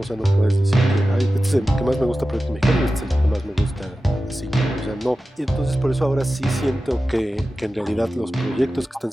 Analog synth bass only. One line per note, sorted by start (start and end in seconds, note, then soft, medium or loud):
0.24 1.57 G2 loud
1.68 2.53 D2 loud
2.62 2.98 A1 medium
3.10 3.28 D2 medium
4.05 4.90 A1 medium
5.48 6.33 C2 loud
6.44 6.79 G1 loud
6.91 7.09 C2 medium
7.86 8.85 F2 loud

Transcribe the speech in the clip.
O sea, no puedes decir que, ay, este es el que más me gusta Proyecto Mexicano y este es el que más me gusta así, ¿no? O sea, no. Y entonces por eso ahora sí siento que, que en realidad los proyectos que están